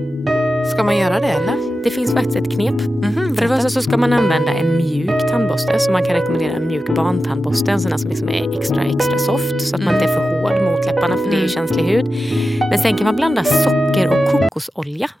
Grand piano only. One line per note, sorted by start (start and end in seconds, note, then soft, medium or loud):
0.27 0.89 D#5 loud
0.88 1.35 C#5 medium
1.34 2.20 B4 medium
4.18 4.74 B4 loud
5.08 5.71 D#5 medium
5.68 6.16 C#5 medium
6.14 7.01 B4 medium
9.00 9.56 B4 loud
9.90 10.52 D#5 loud
10.50 10.88 C#5 medium
10.89 10.97 C#5 soft
10.97 11.83 B4 medium
12.61 13.41 F#5 medium
13.45 13.51 D5 medium
13.51 14.13 D#5 loud
14.11 14.39 C#5 medium
14.42 14.49 E5 medium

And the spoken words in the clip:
Ska man göra det eller? Det finns faktiskt ett knep. Mhm, För det första så ska man använda en mjuk tandborste. Så man kan rekommendera en mjuk barntandborste. En sån där som liksom är extra extra soft. Så att man inte är för hård mot läpparna för det är ju känslig hud. Men sen kan man blanda socker och kokosolja.